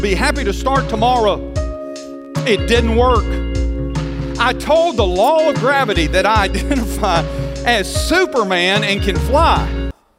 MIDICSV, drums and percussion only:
0, 0, Header, 1, 3, 480
1, 0, Start_track
1, 0, Key_signature, -5, "minor"
1, 0, Tempo, 800000
1, 1892, Time_signature, 4, 2, 24, 8
1, 5944, End_track
2, 0, Start_track
2, 0, Title_t, "Darbuka"
2, 451, Note_on_c, 9, 63, 77
2, 511, Note_off_c, 9, 63, 0
2, 590, Note_on_c, 9, 64, 74
2, 650, Note_off_c, 9, 64, 0
2, 1410, Note_on_c, 9, 63, 72
2, 1470, Note_off_c, 9, 63, 0
2, 1655, Note_on_c, 9, 64, 78
2, 1715, Note_off_c, 9, 64, 0
2, 2273, Note_on_c, 9, 64, 66
2, 2333, Note_off_c, 9, 64, 0
2, 2372, Note_on_c, 9, 63, 73
2, 2432, Note_off_c, 9, 63, 0
2, 2514, Note_on_c, 9, 64, 73
2, 2574, Note_off_c, 9, 64, 0
2, 3330, Note_on_c, 9, 63, 75
2, 3390, Note_off_c, 9, 63, 0
2, 4292, Note_on_c, 9, 63, 83
2, 4352, Note_off_c, 9, 63, 0
2, 4430, Note_on_c, 9, 64, 74
2, 4490, Note_off_c, 9, 64, 0
2, 5254, Note_on_c, 9, 63, 75
2, 5314, Note_off_c, 9, 63, 0
2, 5496, Note_on_c, 9, 64, 71
2, 5556, Note_off_c, 9, 64, 0
2, 5944, End_track
3, 0, Start_track
3, 0, Title_t, "Drums"
3, 215, Note_on_c, 9, 42, 63
3, 275, Note_off_c, 9, 42, 0
3, 453, Note_on_c, 9, 42, 83
3, 457, Note_on_c, 9, 38, 105
3, 513, Note_off_c, 9, 42, 0
3, 517, Note_off_c, 9, 38, 0
3, 596, Note_on_c, 9, 38, 33
3, 656, Note_off_c, 9, 38, 0
3, 694, Note_on_c, 9, 42, 59
3, 754, Note_off_c, 9, 42, 0
3, 934, Note_on_c, 9, 36, 109
3, 934, Note_on_c, 9, 42, 87
3, 994, Note_off_c, 9, 36, 0
3, 994, Note_off_c, 9, 42, 0
3, 1175, Note_on_c, 9, 42, 61
3, 1235, Note_off_c, 9, 42, 0
3, 1412, Note_on_c, 9, 42, 84
3, 1416, Note_on_c, 9, 38, 105
3, 1472, Note_off_c, 9, 42, 0
3, 1476, Note_off_c, 9, 38, 0
3, 1552, Note_on_c, 9, 36, 89
3, 1612, Note_off_c, 9, 36, 0
3, 1652, Note_on_c, 9, 42, 64
3, 1655, Note_on_c, 9, 38, 37
3, 1712, Note_off_c, 9, 42, 0
3, 1715, Note_off_c, 9, 38, 0
3, 1791, Note_on_c, 9, 36, 85
3, 1851, Note_off_c, 9, 36, 0
3, 1892, Note_on_c, 9, 36, 107
3, 1892, Note_on_c, 9, 42, 82
3, 1952, Note_off_c, 9, 36, 0
3, 1952, Note_off_c, 9, 42, 0
3, 2131, Note_on_c, 9, 42, 66
3, 2132, Note_on_c, 9, 36, 86
3, 2191, Note_off_c, 9, 42, 0
3, 2192, Note_off_c, 9, 36, 0
3, 2372, Note_on_c, 9, 42, 81
3, 2375, Note_on_c, 9, 38, 109
3, 2432, Note_off_c, 9, 42, 0
3, 2435, Note_off_c, 9, 38, 0
3, 2516, Note_on_c, 9, 38, 38
3, 2576, Note_off_c, 9, 38, 0
3, 2611, Note_on_c, 9, 42, 65
3, 2671, Note_off_c, 9, 42, 0
3, 2853, Note_on_c, 9, 46, 77
3, 2913, Note_off_c, 9, 46, 0
3, 2991, Note_on_c, 9, 36, 88
3, 3051, Note_off_c, 9, 36, 0
3, 3094, Note_on_c, 9, 42, 65
3, 3154, Note_off_c, 9, 42, 0
3, 3232, Note_on_c, 9, 42, 41
3, 3292, Note_off_c, 9, 42, 0
3, 3334, Note_on_c, 9, 42, 81
3, 3337, Note_on_c, 9, 38, 112
3, 3394, Note_off_c, 9, 42, 0
3, 3397, Note_off_c, 9, 38, 0
3, 3477, Note_on_c, 9, 38, 43
3, 3537, Note_off_c, 9, 38, 0
3, 3572, Note_on_c, 9, 42, 66
3, 3576, Note_on_c, 9, 38, 47
3, 3632, Note_off_c, 9, 42, 0
3, 3636, Note_off_c, 9, 38, 0
3, 3812, Note_on_c, 9, 42, 80
3, 3813, Note_on_c, 9, 36, 103
3, 3872, Note_off_c, 9, 42, 0
3, 3873, Note_off_c, 9, 36, 0
3, 4054, Note_on_c, 9, 42, 62
3, 4114, Note_off_c, 9, 42, 0
3, 4295, Note_on_c, 9, 42, 84
3, 4299, Note_on_c, 9, 38, 107
3, 4355, Note_off_c, 9, 42, 0
3, 4359, Note_off_c, 9, 38, 0
3, 4438, Note_on_c, 9, 38, 33
3, 4498, Note_off_c, 9, 38, 0
3, 4534, Note_on_c, 9, 42, 61
3, 4594, Note_off_c, 9, 42, 0
3, 4773, Note_on_c, 9, 42, 92
3, 4774, Note_on_c, 9, 36, 115
3, 4833, Note_off_c, 9, 42, 0
3, 4834, Note_off_c, 9, 36, 0
3, 5016, Note_on_c, 9, 42, 67
3, 5076, Note_off_c, 9, 42, 0
3, 5253, Note_on_c, 9, 42, 86
3, 5256, Note_on_c, 9, 38, 114
3, 5313, Note_off_c, 9, 42, 0
3, 5316, Note_off_c, 9, 38, 0
3, 5393, Note_on_c, 9, 36, 93
3, 5453, Note_off_c, 9, 36, 0
3, 5493, Note_on_c, 9, 42, 77
3, 5496, Note_on_c, 9, 38, 102
3, 5553, Note_off_c, 9, 42, 0
3, 5556, Note_off_c, 9, 38, 0
3, 5633, Note_on_c, 9, 36, 86
3, 5693, Note_off_c, 9, 36, 0
3, 5734, Note_on_c, 9, 42, 78
3, 5738, Note_on_c, 9, 38, 102
3, 5794, Note_off_c, 9, 42, 0
3, 5798, Note_off_c, 9, 38, 0
3, 5944, End_track
0, 0, End_of_file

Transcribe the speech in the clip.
be happy to start tomorrow. It didn't work. I told the law of gravity that I identify as Superman and can fly.